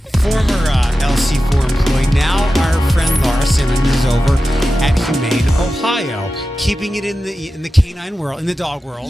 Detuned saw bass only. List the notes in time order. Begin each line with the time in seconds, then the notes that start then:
0.14 D#1
1.00 D#1
1.86 D#1
2.21 D#1
2.55 D#2
2.90 D#1
3.76 D#1
4.62 D#1
5.48 D#1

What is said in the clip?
former uh, LC4 employee. Now our friend Laura Simmons is over at Humane, Ohio, keeping it in the in the canine world, in the dog world.